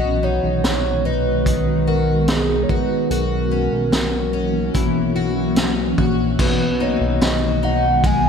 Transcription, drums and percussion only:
0.64 snare, closed hi-hat
1.46 kick, closed hi-hat
2.28 snare, closed hi-hat
2.69 kick
3.11 closed hi-hat
3.92 snare, closed hi-hat
4.75 kick, closed hi-hat
5.56 snare, closed hi-hat
5.98 kick
6.39 kick, crash
7.21 snare, ride, tambourine
8.04 kick, ride

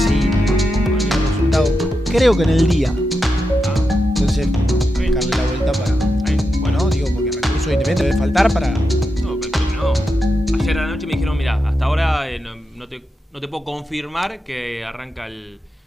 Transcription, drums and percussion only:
0.07 kick, shaker
0.21 high conga, shaker
0.32 mid tom
0.47 low conga, shaker
0.59 shaker
0.74 shaker
0.86 kick, muted conga
1.00 high conga, shaker
1.12 clap, muted conga, shaker
1.26 mid tom, shaker
1.39 muted conga
1.53 mid tom, shaker
1.65 shaker
1.80 muted conga, high conga, shaker
1.91 kick
2.06 muted conga, shaker
2.18 kick, shaker
2.31 high conga, shaker
2.44 mid tom
2.59 low conga, shaker
2.70 kick, shaker
2.85 low conga, shaker
2.98 muted conga
3.11 high conga, shaker
3.23 kick, clap, shaker
3.37 high conga, shaker
3.63 mid tom, muted conga, shaker
3.76 kick, low conga, shaker
3.90 muted conga, shaker
4.16 muted conga, high conga, shaker
4.28 kick, shaker
4.42 high conga, shaker
4.54 mid tom
4.69 low conga, shaker
4.81 kick, shaker
4.95 shaker
5.08 muted conga
5.21 high conga, shaker
5.33 kick, clap, muted conga, shaker
5.48 shaker
5.74 mid tom, shaker
5.86 kick, shaker
6.00 muted conga, shaker
6.26 muted conga, shaker
6.39 kick, shaker
6.53 shaker
6.65 mid tom
6.79 shaker
6.91 kick, shaker
7.06 shaker
7.32 shaker
7.44 kick, clap, shaker
7.58 shaker
7.85 mid tom, shaker
7.97 kick, shaker
8.11 shaker
8.37 shaker
8.49 kick, shaker
8.63 shaker
8.75 mid tom
8.90 shaker
9.02 kick, shaker
9.16 shaker
9.42 shaker
9.54 kick, clap, shaker
9.69 shaker
9.95 mid tom, shaker
10.07 kick, shaker
10.21 shaker
10.47 shaker
10.60 kick
11.13 kick

